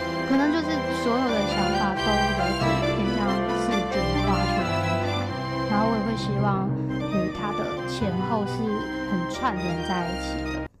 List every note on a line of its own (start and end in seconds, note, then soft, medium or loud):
0.00 1.27 E2 medium
0.00 0.62 E3 medium
0.00 0.62 G3 medium
0.00 2.57 G3 medium
0.00 0.41 C4 loud
0.00 0.62 E4 medium
0.00 0.63 F4 medium
0.00 0.40 C5 loud
0.00 0.41 C5 loud
0.00 0.61 C5 medium
0.00 0.62 G5 medium
0.00 0.41 C6 loud
0.41 0.64 B3 medium
0.41 0.51 B4 medium
0.41 0.64 B4 medium
0.41 0.63 B5 loud
0.62 1.27 E3 medium
0.62 1.27 G3 medium
0.62 1.28 C4 loud
0.62 1.28 E4 medium
0.62 1.30 E4 medium
0.62 1.27 C5 medium
0.62 1.29 C5 loud
0.62 1.28 C5 loud
0.62 1.28 G5 medium
0.62 1.28 C6 loud
1.28 1.92 D2 loud
1.28 1.96 F3 medium
1.28 1.91 G3 medium
1.28 1.51 D4 loud
1.28 1.91 D4 loud
1.28 1.94 F4 medium
1.28 1.91 B4 medium
1.28 1.37 D5 loud
1.28 1.54 D5 loud
1.28 1.91 G5 medium
1.28 1.52 D6 loud
1.50 1.73 F4 loud
1.50 1.73 F5 loud
1.50 1.76 F5 loud
1.50 1.73 F6 loud
1.73 1.93 G4 loud
1.73 1.82 G5 loud
1.73 1.96 G5 loud
1.73 1.82 G6 loud
1.94 2.59 C2 loud
1.94 2.63 E3 loud
1.94 3.23 G3 medium
1.94 3.26 E4 loud
1.94 2.61 E4 medium
1.94 2.38 G4 loud
1.94 2.63 C5 medium
1.94 2.61 G5 loud
1.94 2.38 G5 loud
1.94 2.39 G6 loud
2.38 2.46 F4 loud
2.38 2.49 F5 loud
2.38 2.61 F5 loud
2.38 2.61 F6 loud
2.60 3.90 C2 loud
2.60 3.22 C3 loud
2.60 3.76 A3 loud
2.60 3.09 A3 medium
2.60 2.82 E4 loud
2.60 3.76 F4 loud
2.60 3.10 D5 loud
2.60 2.81 E5 loud
2.60 2.83 E5 loud
2.60 3.01 F5 medium
2.60 2.83 E6 loud
2.82 2.90 D4 loud
2.82 2.92 D5 loud
2.82 3.04 D5 loud
2.82 2.91 D6 loud
3.03 3.25 B3 loud
3.03 3.26 B4 loud
3.03 3.27 B4 loud
3.03 3.26 B5 loud
3.25 3.92 A3 loud
3.25 3.95 A3 loud
3.25 3.33 C4 loud
3.25 3.92 F4 medium
3.25 3.47 C5 loud
3.25 3.34 C5 loud
3.25 3.91 D5 loud
3.25 3.94 F5 loud
3.25 3.36 C6 loud
3.47 3.55 B3 loud
3.47 3.69 B4 loud
3.47 3.70 B4 loud
3.47 3.57 B5 loud
3.69 3.78 D4 loud
3.69 3.90 D5 loud
3.69 3.92 D5 loud
3.69 3.80 D6 loud
3.91 4.56 B1 loud
3.91 4.56 G3 loud
3.91 4.61 G3 medium
3.91 4.56 G3 loud
3.91 4.00 C4 loud
3.91 4.56 D4 medium
3.91 4.56 G4 loud
3.91 4.01 C5 loud
3.91 4.14 C5 loud
3.91 4.61 D5 loud
3.91 4.59 G5 medium
3.91 4.15 C6 loud
4.12 4.19 D4 loud
4.12 4.25 D5 loud
4.12 4.26 D5 loud
4.17 4.27 D6 loud
4.24 4.30 E4 loud
4.24 4.37 E5 loud
4.24 4.30 E5 loud
4.29 4.39 E6 loud
4.35 4.59 F4 loud
4.35 4.57 F5 loud
4.35 4.60 F5 loud
4.35 4.60 F6 loud
4.58 5.29 G1 loud
4.58 5.27 F3 medium
4.58 5.31 F3 loud
4.58 5.29 B3 medium
4.58 5.06 E4 loud
4.58 5.29 F4 medium
4.58 5.29 B4 medium
4.58 5.07 E5 loud
4.58 5.04 E5 loud
4.58 5.28 G5 loud
4.58 5.05 E6 loud
5.06 5.29 D4 loud
5.06 5.29 D5 medium
5.06 5.31 D5 medium
5.06 5.29 D6 loud
5.28 6.47 C2 medium
5.28 5.36 C3 soft
5.28 5.92 E3 medium
5.28 6.45 E3 medium
5.28 6.44 C4 medium
5.28 5.92 C4 medium
5.28 6.45 C4 medium
5.28 6.44 E4 medium
5.28 6.44 C5 medium
5.28 6.42 C5 medium
5.28 6.45 C5 medium
5.28 6.42 G5 medium
5.28 6.42 C6 loud
5.37 5.44 C3 soft
5.45 5.52 C3 soft
5.54 5.60 C3 soft
5.62 5.68 C3 medium
5.70 5.76 C3 medium
5.77 5.84 C3 medium
5.85 5.92 C3 medium
5.93 5.98 C3 medium
5.93 6.02 E3 medium
6.00 6.07 C3 medium
6.08 6.15 C3 medium
6.08 6.21 F3 medium
6.17 6.23 C3 medium
6.17 6.44 G3 medium
6.24 6.30 C3 medium
6.31 6.38 C3 medium
6.39 6.46 C3 loud
6.39 6.66 F3 medium
6.47 6.54 C3 loud
6.55 6.62 C3 loud
6.64 7.29 D#4 medium
6.69 7.31 C3 loud
6.89 6.95 C2 medium
6.89 6.94 C3 medium
6.89 6.94 C4 medium
6.89 7.01 C4 medium
6.89 6.99 C5 medium
6.89 6.95 C5 medium
6.89 7.00 C6 medium
6.89 6.96 C6 medium
7.00 7.06 D3 medium
7.00 7.11 D4 medium
7.00 7.12 D4 medium
7.00 7.07 D4 medium
7.00 7.11 D5 medium
7.00 7.06 D5 medium
7.00 7.12 D6 medium
7.00 7.11 D6 medium
7.11 7.34 D#2 medium
7.11 7.34 D#3 medium
7.11 7.20 D#4 medium
7.11 7.22 D#4 medium
7.11 7.35 D#4 medium
7.11 7.33 D#5 medium
7.11 7.23 D#5 medium
7.11 7.34 D#6 medium
7.11 7.17 D#6 medium
7.32 7.78 D2 medium
7.32 7.78 D3 medium
7.32 7.77 D4 medium
7.32 7.78 D4 medium
7.32 7.99 F4 medium
7.32 7.77 D5 medium
7.32 7.77 D6 medium
7.36 7.81 D5 medium
7.77 8.01 C2 medium
7.77 8.01 C3 medium
7.77 7.88 C4 medium
7.77 8.00 C4 medium
7.77 8.01 C4 medium
7.77 8.00 C5 medium
7.77 8.01 C5 medium
7.77 7.83 C6 medium
7.77 8.00 C6 medium
7.98 8.45 B1 medium
7.98 8.64 G2 medium
7.98 8.44 B2 medium
7.98 8.44 B3 medium
7.98 8.66 G4 medium
7.98 8.44 B4 medium
7.98 8.45 B4 medium
7.98 8.43 B5 medium
7.98 8.45 B5 medium
8.43 8.68 B1 medium
8.43 8.67 B2 medium
8.43 8.67 B3 medium
8.43 8.55 B4 medium
8.43 8.56 B4 medium
8.43 8.69 B5 medium
8.43 8.67 B5 medium
8.67 9.33 C2 medium
8.67 9.33 C3 medium
8.67 9.34 C4 medium
8.67 9.35 C4 medium
8.67 9.33 D#4 medium
8.67 9.33 C5 medium
8.67 9.36 C5 medium
8.67 9.33 C6 medium
8.67 9.34 C6 medium
9.34 9.97 D#2 medium
9.34 9.97 D#3 medium
9.34 10.63 D#3 medium
9.34 9.97 G3 medium
9.34 9.97 A#3 medium
9.34 10.01 F4 medium
9.34 9.97 G4 medium
9.34 10.67 A#4 medium
9.34 9.97 A#4 medium
9.34 9.56 D5 medium
9.34 10.39 G5 medium
9.34 9.42 D6 medium
9.57 9.62 D#5 medium
9.57 9.68 D#6 loud
9.69 9.73 F5 medium
9.69 9.79 F6 medium
9.80 10.03 G5 medium
9.80 10.01 G6 loud
10.01 10.66 C2 medium
10.01 10.66 C3 medium
10.01 10.67 F3 medium
10.01 10.67 C4 medium
10.01 10.67 D#4 medium
10.01 10.66 A#4 medium
10.01 10.45 F5 medium
10.01 10.44 F6 loud
10.45 10.55 D#5 medium
10.45 10.53 D#6 loud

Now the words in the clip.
可能就是所有的想法都有点偏向视觉化去安排，然后我也会希望，诶，它的前后是很串联在一起的。